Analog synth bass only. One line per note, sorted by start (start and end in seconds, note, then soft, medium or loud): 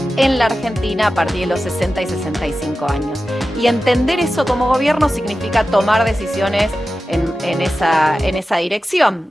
0.10 0.22 C#3 medium
0.23 0.47 C#2 loud
0.50 0.61 C#3 medium
0.76 0.88 F#1 loud
1.03 1.14 F#2 medium
1.16 1.28 F#2 medium
1.29 1.41 F#1 medium
1.56 1.68 F#2 medium
1.69 1.81 F#2 medium
1.82 1.94 F#1 loud
2.09 2.21 F#2 medium
2.22 2.34 F#2 medium
2.35 2.59 F#1 medium
2.62 2.74 F#2 medium
2.89 3.00 G#1 loud
3.15 3.27 G#2 medium
3.28 3.40 G#2 medium
3.42 3.53 G#1 medium
3.68 3.80 G#2 medium
3.81 3.93 G#2 medium
3.95 4.06 G#1 loud
4.21 4.33 G#2 medium
4.35 4.46 G#2 medium
4.48 4.71 G#1 loud
4.74 4.86 G#2 medium
5.01 5.13 F#1 loud
5.27 5.39 F#2 medium
5.41 5.52 F#2 medium
5.54 5.66 F#1 medium
5.81 5.92 F#2 medium
5.94 6.06 F#2 medium
6.07 6.19 F#1 loud
6.34 6.45 F#2 medium
6.47 6.59 F#2 medium
6.60 6.84 F#1 medium
6.87 6.99 F#2 medium
7.13 7.25 C#2 loud
7.40 7.52 C#3 medium
7.53 7.65 C#3 medium
7.66 7.78 C#2 medium
7.93 8.05 C#3 medium
8.06 8.18 C#3 medium
8.19 8.31 C#2 loud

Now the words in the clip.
en la Argentina a partir de los 60 y 65 años. Y entender eso como gobierno significa tomar decisiones en, esa, en esa dirección.